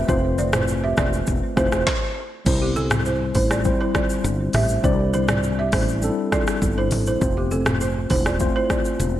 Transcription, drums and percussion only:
0.09 kick loud
0.09 low conga medium
0.09 shaker medium
0.38 high conga medium
0.38 shaker medium
0.53 cross-stick loud
0.53 mid tom loud
0.53 high conga medium
0.53 shaker medium
0.68 shaker medium
0.97 kick medium
0.97 cross-stick loud
0.97 high conga medium
0.97 low conga medium
0.97 shaker medium
1.13 shaker medium
1.27 kick medium
1.27 shaker medium
1.57 kick loud
1.57 cross-stick medium
1.57 high conga medium
1.57 shaker medium
1.72 cross-stick medium
1.72 shaker medium
1.87 kick loud
1.87 snare medium
2.46 kick loud
2.46 crash loud
2.46 low conga medium
2.46 shaker medium
2.76 high conga medium
2.76 shaker medium
2.91 cross-stick loud
2.91 mid tom loud
2.91 high conga medium
2.91 shaker medium
3.06 shaker medium
3.35 kick medium
3.35 open hi-hat medium
3.35 high conga medium
3.35 low conga medium
3.35 shaker medium
3.51 cross-stick medium
3.51 shaker medium
3.65 kick medium
3.65 shaker medium
3.95 kick loud
3.95 cross-stick medium
3.95 high conga medium
3.95 shaker medium
4.09 shaker medium
4.25 high conga medium
4.25 shaker medium
4.53 cross-stick medium
4.53 mid tom loud
4.53 open hi-hat medium
4.53 high conga medium
4.53 low conga medium
4.53 shaker medium
4.69 shaker medium
4.84 kick loud
4.84 low conga medium
4.84 shaker medium
5.14 high conga medium
5.14 shaker medium
5.28 cross-stick loud
5.28 mid tom loud
5.28 high conga medium
5.28 shaker medium
5.43 shaker medium
5.72 kick medium
5.72 cross-stick loud
5.72 open hi-hat medium
5.72 high conga medium
5.72 low conga medium
5.72 shaker medium
5.88 shaker medium
6.02 shaker medium
6.32 kick loud
6.32 cross-stick medium
6.32 high conga medium
6.32 shaker medium
6.47 cross-stick medium
6.47 shaker medium
6.62 kick medium
6.62 high conga medium
6.62 shaker medium
6.91 mid tom loud
6.91 open hi-hat medium
6.91 high conga medium
6.91 low conga medium
6.91 shaker medium
7.06 shaker medium
7.21 kick loud
7.21 low conga medium
7.21 shaker medium
7.51 high conga medium
7.51 shaker medium
7.66 cross-stick loud
7.66 mid tom loud
7.66 high conga medium
7.66 shaker medium
7.81 shaker medium
8.10 kick medium
8.10 open hi-hat medium
8.10 high conga medium
8.10 low conga medium
8.10 shaker medium
8.26 cross-stick medium
8.26 shaker medium
8.40 kick medium
8.40 shaker medium
8.70 kick loud
8.70 cross-stick medium
8.70 high conga medium
8.70 shaker medium
8.85 shaker medium
9.00 high conga medium
9.00 shaker medium

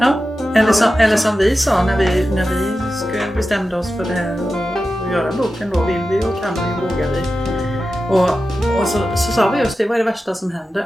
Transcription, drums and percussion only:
0.04 closed hi-hat medium
0.38 closed hi-hat soft
0.59 snare soft
0.72 kick soft
0.72 open hi-hat soft
0.94 kick medium
1.06 open hi-hat soft
1.41 closed hi-hat medium
1.75 kick soft
1.75 open hi-hat soft
2.10 closed hi-hat medium
2.32 open hi-hat soft
2.44 closed hi-hat medium
2.66 open hi-hat soft
2.78 kick soft
2.78 open hi-hat soft
3.13 closed hi-hat medium
3.35 kick medium
3.48 open hi-hat soft
3.82 kick soft
3.82 open hi-hat soft
4.03 snare medium
4.15 closed hi-hat medium
4.37 open hi-hat soft
4.49 closed hi-hat medium
4.84 kick soft
4.84 open hi-hat soft
5.30 snare medium
5.41 snare medium
5.53 snare medium
5.74 kick medium
5.74 ride medium
6.21 kick soft
6.21 hi-hat pedal medium
6.21 ride medium
6.34 snare soft
6.43 snare soft
6.43 ride soft
6.55 kick soft
6.55 hi-hat pedal medium
6.55 ride medium
6.90 kick soft
6.90 ride medium
7.02 snare soft
7.13 snare medium
7.24 kick soft
7.24 hi-hat pedal medium
7.24 ride medium
7.45 ride medium
7.58 kick soft
7.58 hi-hat pedal medium
7.93 kick soft
7.93 ride medium
8.14 snare medium
8.27 kick soft
8.27 hi-hat pedal medium
8.27 ride medium
8.49 snare medium
8.49 ride soft
8.62 kick soft
8.62 hi-hat pedal medium
8.62 ride medium
8.84 ride soft
8.96 kick soft
8.96 ride medium
9.18 kick medium
9.30 kick soft
9.30 ride medium
9.64 kick soft
9.64 hi-hat pedal medium
9.64 ride medium

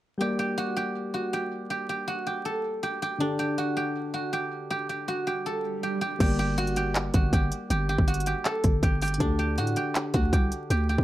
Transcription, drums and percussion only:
6.20 kick loud
6.20 closed hi-hat medium
6.20 crash loud
6.58 closed hi-hat medium
6.67 closed hi-hat soft
6.76 closed hi-hat medium
6.95 clap loud
6.95 closed hi-hat medium
7.14 kick loud
7.14 closed hi-hat medium
7.33 kick medium
7.33 closed hi-hat medium
7.52 closed hi-hat medium
7.70 closed hi-hat medium
7.98 kick medium
8.08 closed hi-hat medium
8.14 closed hi-hat medium
8.20 closed hi-hat medium
8.26 closed hi-hat medium
8.45 clap loud
8.45 closed hi-hat medium
8.64 kick loud
8.64 closed hi-hat medium
8.83 kick medium
8.83 closed hi-hat medium
9.02 closed hi-hat soft
9.02 open hi-hat medium
9.08 closed hi-hat medium
9.14 closed hi-hat medium
9.20 kick loud
9.20 closed hi-hat medium
9.58 closed hi-hat medium
9.67 closed hi-hat soft
9.76 closed hi-hat medium
9.95 clap loud
9.95 closed hi-hat medium
10.14 kick loud
10.14 closed hi-hat medium
10.33 kick medium
10.33 closed hi-hat medium
10.52 closed hi-hat medium
10.70 closed hi-hat medium
10.98 kick medium

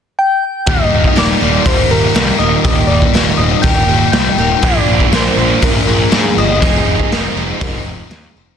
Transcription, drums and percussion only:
0.66 kick loud
0.66 open hi-hat soft
1.04 kick medium
1.17 snare loud
1.17 open hi-hat medium
1.66 kick loud
1.66 open hi-hat medium
2.15 snare loud
2.15 open hi-hat medium
2.65 kick loud
2.65 open hi-hat medium
3.02 kick medium
3.15 snare loud
3.15 open hi-hat soft
3.64 kick loud
3.64 open hi-hat soft
4.13 snare loud
4.13 open hi-hat soft
4.63 kick loud
4.63 open hi-hat medium
5.00 kick medium
5.12 snare loud
5.12 open hi-hat soft
5.62 kick loud
5.62 open hi-hat medium
6.12 snare loud
6.12 open hi-hat medium
6.62 kick loud
6.62 open hi-hat medium
7.00 kick medium
7.12 snare medium
7.12 open hi-hat medium
7.61 kick loud
7.61 open hi-hat medium
8.11 snare loud
8.11 open hi-hat medium

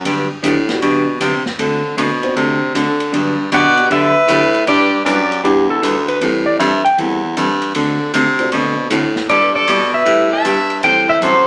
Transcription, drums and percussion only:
0.05 ride medium
0.44 hi-hat pedal medium
0.44 ride medium
0.69 snare medium
0.69 ride soft
0.82 ride medium
1.21 hi-hat pedal medium
1.21 ride medium
1.46 snare soft
1.59 ride medium
1.98 hi-hat pedal medium
1.98 ride medium
2.23 ride soft
2.37 ride medium
2.75 hi-hat pedal medium
2.75 ride medium
3.00 ride soft
3.14 ride medium
3.52 hi-hat pedal medium
3.52 ride medium
3.77 ride soft
3.91 ride medium
4.28 hi-hat pedal medium
4.28 ride medium
4.54 ride soft
4.67 ride medium
5.06 hi-hat pedal medium
5.06 ride medium
5.32 ride soft
5.45 ride medium
5.83 hi-hat pedal soft
5.83 ride medium
6.08 ride soft
6.21 ride medium
6.60 hi-hat pedal medium
6.60 ride medium
6.85 ride soft
6.98 ride medium
7.37 hi-hat pedal medium
7.37 ride medium
7.62 ride soft
7.75 ride medium
8.14 hi-hat pedal medium
8.14 ride medium
8.39 ride soft
8.52 ride medium
8.90 hi-hat pedal medium
8.90 ride medium
9.16 snare soft
9.29 ride medium
9.68 hi-hat pedal medium
9.68 ride medium
10.06 ride medium
10.45 hi-hat pedal medium
10.45 ride medium
10.70 ride soft
10.83 ride medium
11.22 hi-hat pedal medium
11.22 ride medium

